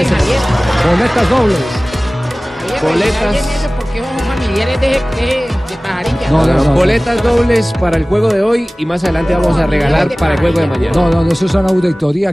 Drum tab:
HH |x-x-x-x-x-x-x-x-|x-x-x-x-x-x-x-x-|x-x-x-x-x-x-x-x-|x-x-x-x-x-x-x-x-|
SD |----r-------r---|----r-------r---|----r-------r---|----r-------r---|
BD |o-----oo-oo-----|o------o-o-o-o--|o-----oo-oo-----|o------o-o-o-o--|